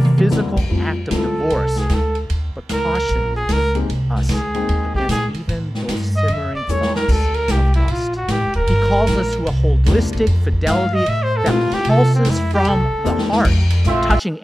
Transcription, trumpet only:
1.13 A4
1.79 G#4
1.94 A4
2.73 A#4
3.37 G#4
3.53 A#4
4.33 G#4
4.96 G4
5.12 G#4
6.17 D#5
6.33 E5
6.55 D5
6.71 C#5
6.96 A#4
7.12 A4
7.35 A#4
7.52 G4
7.76 E4
7.92 F4
8.17 F#4
8.32 G4
8.56 A#4
10.70 F5
10.94 D#5
11.09 E5
11.23 C5
11.37 A4
11.50 F4
11.74 G4
11.90 A4
12.15 C4
12.30 E4
12.54 G4
12.69 A4

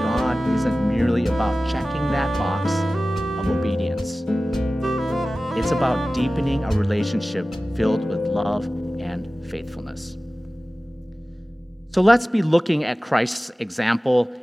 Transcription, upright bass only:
Already playing: F2
0.17 C2
0.98 F2
1.25 C2
1.80 C2
2.35 G2
3.17 C2
3.44 F2
3.99 F2
4.53 C2
5.34 F2
5.62 C2
6.16 C2
6.71 G2
7.52 C2
7.79 F1

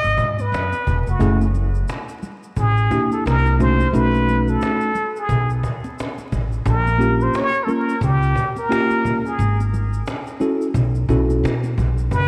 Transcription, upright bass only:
0.04 G#1
0.18 G#2
0.52 F#2
0.87 E1
1.07 F1
1.21 F#1
2.57 A1
3.26 C2
3.93 B1
5.29 B1
6.32 A1
6.66 A#1
8.01 C#2
9.39 G#1
10.74 B1
11.09 B1
11.43 B2
11.78 B1
12.11 F#1

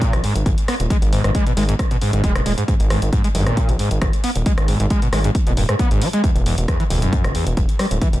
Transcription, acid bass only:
Already playing: A#2
0.13 D#3
0.24 G#2
0.46 G#2
0.68 B3
0.90 G#3
1.13 G#2
1.24 G#2
1.35 G#3
1.47 B2
1.57 G#3
1.69 G#2
1.91 B2
2.02 G#2
2.13 G#2
2.24 G#3
2.36 B2
2.46 G#3
2.58 G#2
2.68 G#2
2.90 G#2
3.13 G#2
3.24 G#3
3.35 G2
3.47 A#2
3.69 D#3
3.79 G#2
4.02 G#2
4.24 B3
4.46 G#3
4.68 G#2
4.80 G#2
4.91 G#3
5.02 B2
5.13 G#3
5.25 G#2
5.47 B2
5.57 G2
5.69 G#2
5.79 B3
5.91 G#2
6.02 G#3
6.13 G#3
6.24 E2
6.46 E2
6.68 E2
6.80 E3
6.90 D2
7.02 F#2
7.24 B2
7.35 E2
7.57 E2
7.79 G3
8.02 E3

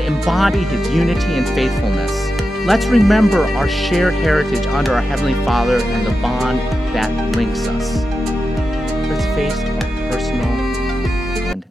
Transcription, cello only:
Already playing: D#4
0.55 G4
1.17 F4
1.79 G4
4.88 D4
5.49 F4
6.11 D#4
6.72 C4
7.03 A#3
7.97 A#3
8.58 C4
8.90 D#4
9.82 D#4
10.43 G4
11.06 F4

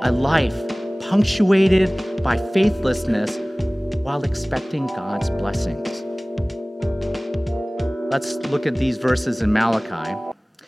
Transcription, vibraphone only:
Already playing: B4 E5
0.03 A#3 F4 G4 A4 D5
1.64 A#3 F4 G4 A4 D5
1.97 A4 D5
2.31 A#4 F5
2.51 A4 D5
2.61 B3 E4 F#4 G4 D5
4.78 F#5 B5
4.88 D5 G5
5.09 B4 E5
5.19 A#3 F4 G4 A4 D5
6.80 A#3 F4 G4 A4 D5
7.14 A4 D5
7.47 A#4 F5
7.68 A4 D5
7.78 B3 E4 F#4 G4 D5
9.94 F#5 B5
10.04 D5 G5
10.25 B4 E5

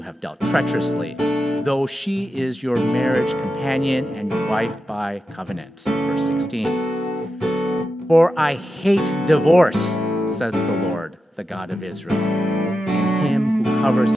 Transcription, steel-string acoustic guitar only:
0.40 B2 F#3 A3 D4 A4
0.98 B2 F#3
1.18 B2 F#3 A3 D4 A4
1.58 B2 F#3
2.16 B2 F#3
2.35 B2 F#3
2.75 B2 F#3 A3 D4 A4
3.13 F#2 C#3 E3 A3 C#4 A4
4.11 F#2 C#3 E3
4.30 F#2 C#3 E3 A3 C#4 A4
4.68 F#2 C#3 E3
4.88 F#2 C#3 E3
5.27 F#2 C#3 E3
5.47 F#2 C#3 E3
5.85 F#2 C#3 E3 A3 C#4 A4
6.44 F#2 C#3 E3
6.63 D3 F#3 B3 F#4 A4
7.22 D3 F#3
7.40 D3 F#3 B3 F#4 A4
7.80 D3 F#3
7.99 D3 F#3
8.38 D3 F#3
8.56 D3 F#3
8.76 D3 F#3
8.96 D3 F#3 B3 F#4 A4
9.54 D3 F#3
9.74 A2 E3 G3 A3 C#4 A4
10.33 A2 E3 G3
10.52 A2 E3 G3 A3 C#4 A4
10.91 A2 E3 G3
11.50 A2 E3 G3
11.70 A2 E3 G3
11.90 A2 E3 G3
12.09 A2 E3 G3 A3 C#4 A4
12.67 A2 E3 G3
12.86 B2 F#3 A3 D4 F#4
13.25 B2 F#3
13.45 B2 F#3
13.64 B2 F#3 A3 D4 F#4

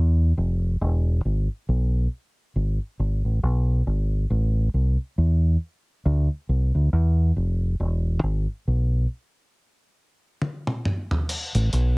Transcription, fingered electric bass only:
Already playing: E2
0.37 F1
0.81 E1
1.25 G#1
1.69 B1
2.56 G#1
2.99 G#1
3.25 A1
3.43 B1
3.87 G#1
4.30 A1
4.74 C2
5.18 E2
6.06 D2
6.49 C2
6.75 D2
6.93 E2
7.36 F1
7.80 E1
8.23 G#1
8.68 B1
11.55 A1
11.73 B1

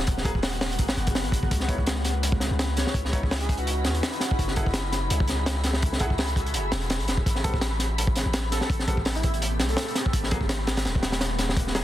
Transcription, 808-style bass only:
Already playing: D#1
0.79 G#1
0.97 F#1
1.25 B1
1.32 F#1
1.51 C#2
2.51 C#2
2.94 C#2
3.85 D#2
4.39 F#1
5.11 C#2
6.54 F#1
6.72 E1
7.00 A1
7.08 E1
7.26 A1
8.26 A1
8.70 A1
9.60 B1
10.13 G#1
10.85 D#1

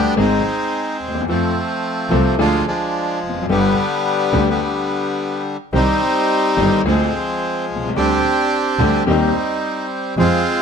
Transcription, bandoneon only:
Already playing: B3 D4 G4
0.19 G#3 C4 D#4
1.29 F3 A3 C4
2.40 G#3 D4 F4
2.67 F3 G#3 D4
3.50 D3 G3 B3
4.50 D3 G3 B3
5.75 G3 C4 D#4
6.87 F3 G#3 C4
7.96 C4 D4 G4
9.08 G3 C4 D#4
10.19 G#3 C4 F4

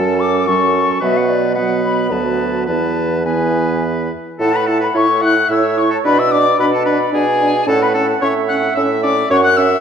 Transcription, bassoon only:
Already playing: F#2
1.02 B2
2.11 D2
2.68 E2
4.40 A2
4.95 A2
5.50 A2
6.05 B2
6.59 B2
7.14 B2
7.67 A2
8.22 A2
8.77 A2
9.30 F#2

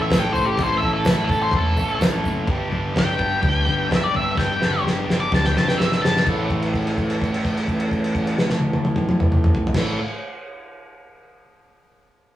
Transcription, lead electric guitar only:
0.02 E5
0.19 G5
0.33 C5
0.45 G4
0.64 C5
0.77 E5
0.94 A4
1.10 E4
1.24 A4
1.43 C5
1.56 A4
2.99 G5
3.95 E5
4.04 D5
4.16 E5
4.38 G5
5.20 D6
5.35 A5
5.46 G5
5.58 A5
5.69 G5
5.78 E5
6.01 A5

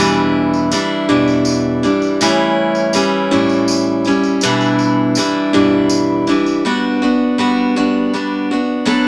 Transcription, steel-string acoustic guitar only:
Already playing: E2 B2 E3 G3 D4
0.00 E4
0.71 E3 G3 D4 E4
1.09 E2 B2 E3 G3 D4 E4
1.83 E3 G3 D4 E4
2.21 A2 E3 G3 C#4 E4
2.94 E3 G3 C#4 E4
3.31 A2 E3 G3 C#4 E4
4.05 G3 C#4 E4
4.43 E2 B2 E3 G3 D4 E4
5.17 E3 G3 D4 E4
5.53 E2 B2 E3 G3 D4 E4
6.27 E3 G3 D4 E4
6.65 G3 B3 D4 F#4
7.02 B3 D4 F#4
7.38 G3 B3 D4 F#4
7.76 G3 B3 D4 F#4
8.13 G3 B3 D4 F#4
8.51 B3 D4 F#4
8.85 F#3 B3 D4 A4

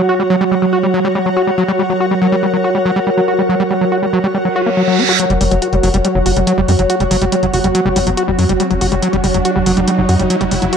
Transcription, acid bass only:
0.09 F#4
0.20 G3
0.30 F#3
0.41 G3
0.51 G3
0.62 F#3
0.73 F#4
0.83 G3
0.94 F#3
1.05 G3
1.15 G3
1.26 F#3
1.37 F#4
1.47 G3
1.58 F#3
1.68 G3
1.79 G3
1.90 F#3
2.00 F#4
2.11 G3
2.22 F#3
2.32 G3
2.43 G3
2.54 F#3
2.64 F#4
2.75 G3
2.85 F#3
2.96 G3
3.07 G3
3.17 F#3
3.28 F#4
3.39 G3
3.49 F#3
3.60 G3
3.71 G3
3.81 F#3
3.92 F#4
4.03 G3
4.13 F#3
4.24 G3
4.34 G3
4.45 F#3
4.56 F#4
4.66 A#3
4.77 F#3
4.88 F#3
4.98 C#4
5.09 F#4
5.20 F#3
5.30 G3
5.41 G3
5.51 F#3
5.62 F#4
5.73 G3
5.83 F#3
5.94 G3
6.05 G3
6.15 F#3
6.26 F#4
6.37 G3
6.47 F#3
6.58 G3
6.68 G3
6.79 F#3
6.90 F#4
7.00 G3
7.11 F#3
7.22 G3
7.32 G3
7.43 F#3
7.54 F#4
7.64 G3
7.75 F#3
7.85 G3
7.96 G3
8.07 F#3
8.17 F#4
8.28 G3
8.39 F#3
8.49 G3
8.60 G3
8.71 F#3
8.81 F#4
8.92 G3
9.02 F#3
9.13 G3
9.24 G3
9.34 F#3
9.45 F#4
9.56 G3
9.66 F#3
9.77 G3
9.88 G3
9.98 F#3
10.09 F#4
10.20 G3
10.30 F#3
10.41 G3
10.51 G3
10.62 F#3
10.73 F#4

